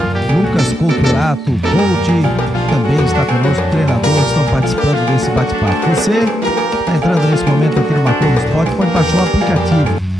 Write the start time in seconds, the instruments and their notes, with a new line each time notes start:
Already playing: bassoon A#2, trumpet F4
0.14 grand piano A#3 A#4 D5, trumpet G4, high conga
0.29 bassoon D3, cowbell, high conga, low agogo, claves
0.44 grand piano F#3 F#4 F#5, trumpet F#4, high conga, low agogo
0.59 bassoon D2, grand piano D4 F#4 A4, trumpet A4, cowbell, high conga, high timbale, claves
0.89 bassoon D2, grand piano D4 F#4 A4, trumpet A4, cowbell, high conga, high timbale, claves
1.04 bassoon D2, grand piano D4 F#4 A4, trumpet A4, cowbell, high conga, high timbale, claves
1.63 bassoon D2, grand piano D4 F#4 A4, horn section G4 A#4, trumpet A4, cowbell, high conga, high timbale, claves
1.79 cowbell, high conga, low agogo, claves
1.94 grand piano A#3 A#4 D5, high conga
2.09 cowbell, high conga, low agogo
2.23 grand piano F3 F4 F5, bassoon G3, high conga, low conga, low agogo, claves
2.39 grand piano A#3 A#4 D5, horn section D4 G4, cowbell, high conga, low agogo
2.54 grand piano F3 F4 F5, horn section D4 F4, high conga
2.68 bassoon D3, cowbell, high conga, low timbale, low agogo, claves
2.84 grand piano F#3 F#4 F#5, horn section D4 F#4, low agogo
2.98 grand piano F#3 F#4 F#5, cowbell, high conga
3.13 saxophone section D4, high conga
3.28 grand piano A3 A4 C5, saxophone section C4, cowbell, high conga, low agogo, claves
3.43 bassoon F#3, grand piano F#3 F#4 F#5, cowbell, high conga
3.58 saxophone section D4, cowbell, high conga, low agogo
3.73 grand piano A3 A4 C5, high conga, low agogo
3.88 bassoon G3, cowbell, high conga, low timbale, low agogo, claves
4.03 grand piano F3 F4 F5, horn section G4 A#4, cowbell, high conga
4.17 cowbell, high conga, low agogo, claves
4.33 grand piano A#3 A#4 D5, high conga
4.47 cowbell, high conga, low agogo
4.62 bassoon D3, grand piano F3 F4 F5, high conga, low conga, low agogo, claves
4.77 grand piano A#3 A#4 D5, horn section D4 G4, cowbell, high conga, low agogo
4.93 grand piano F3 F4 F5, horn section D4 F4, high conga
5.07 bassoon D3, cowbell, high conga, low agogo, claves
5.22 grand piano F#3 F#4 F#5, horn section D4 F#4, high conga, low agogo
5.37 grand piano F#3 F#4 F#5, cowbell, high conga
5.53 saxophone section D4, high conga
5.67 grand piano A3 A4 C5, saxophone section D4, cowbell, high conga, low agogo, claves
5.82 bassoon A2, grand piano F#3 F#4 F#5, cowbell, high conga
5.90 saxophone section C4
5.97 saxophone section D4, cowbell, high conga, high timbale, low agogo
6.12 grand piano A3 A4 C5, saxophone section C4, high conga, high timbale, low agogo
6.27 bassoon G2, cowbell, high conga, low agogo, claves
6.42 grand piano F3 F4 F5, horn section G4 A#4, cowbell, high conga, low timbale
6.57 cowbell, high conga, low agogo, claves
6.72 grand piano A#3 A#4 D5, high conga
6.87 cowbell, high conga, low agogo
7.01 bassoon D3, grand piano F3 F4 F5, high conga, low conga, low agogo, claves
7.16 grand piano A#3 A#4 D5, horn section D4 G4, cowbell, high conga, low agogo
7.32 grand piano F3 F4 F5, horn section D4 F4, high conga
7.46 bassoon D3, cowbell, high conga, low timbale, low agogo, claves
7.61 grand piano F#3 F#4 F#5, horn section D4 F#4, low agogo
7.76 grand piano F#3 F#4 F#5, cowbell, high conga
7.91 saxophone section A3, high conga
8.06 grand piano A3 A4 C5, saxophone section D4, cowbell, high conga, low agogo, claves
8.21 bassoon A2, grand piano F#3 F#4 F#5, cowbell, high conga
8.36 saxophone section D4, cowbell, high conga, low agogo
8.51 grand piano A3 A4 C5, high conga, low agogo
8.66 bassoon G2, cowbell, high conga, low timbale, low agogo, claves
8.81 grand piano F3 F4 F5, horn section G4 A#4, cowbell, high conga
8.96 cowbell, high conga, low agogo, claves
9.11 grand piano A#3 A#4 D5, high conga
9.26 cowbell, high conga, low agogo
9.41 grand piano F3 F4 F5, bassoon G3, high conga, low conga, low agogo, claves
9.56 grand piano A#3 A#4 D5, horn section D4 G4, cowbell, high conga, low conga, low agogo
9.71 grand piano F3 F4 F5, high conga
9.86 bassoon D3, cowbell, high conga, low timbale, low agogo, claves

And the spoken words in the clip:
Lucas Couturato, coach, também está conosco, treinador, estão participando desse bate-papo. Você está entrando nesse momento aqui no Marcou no Esporte, pode baixar o aplicativo.